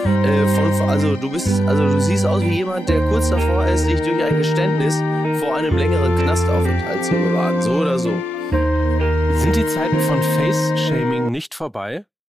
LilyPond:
<<
  \new Staff \with { instrumentName = "String section" } { \time 6/8 \key c \minor \tempo 4. = 43 << { <ees'' c'''>4. <d'' b''>4. | <ees'' bes''>2. | <f'' d'''>2. | <ees'' c'''>2. | } \\ { g''2.~ | g''2. | a'2. | bes'2. | } >> }
  \new Staff \with { instrumentName = "Flugelhorn" } { \time 6/8 \key c \minor c''4 r8 b'4 r8 | c''8 bes'8 bes'4 g'8 bes'8 | a'4 g'8 c''4 r8 | c''8 bes'8 bes'8 c''4 bes'8 | }
  \new Staff \with { instrumentName = "Clarinet" } { \time 6/8 \key c \minor ees'4 r8 d'4 r8 | ees'2. | f'4 g'4 r8 f'8 | ees'2. | }
  \new Staff \with { instrumentName = "Grand piano" } { \time 6/8 \key c \minor g4. g4. | ees4. <ees' g' bes'>4. | f4. <d' f' a'>4. | ees4. <c' ees' bes'>4. | }
  \new Staff \with { instrumentName = "Clean electric guitar" } { \time 6/8 \key c \minor g8 <c' ees' g'>8 c'8 b4 d'8 | bes8 <bes ees' g'>8 bes8 bes4 ees'8 | f8 <c' d' a'>8 c'8 c'4 d'8 | bes8 <bes ees' g'>8 bes8 bes4 ees'8 | }
  \new Staff \with { instrumentName = "Fingered electric bass" } { \clef bass \time 6/8 \key c \minor g,4. g,4. | ees,4. ees4. | f,4. f4. | ees,4. ees4. | }
>>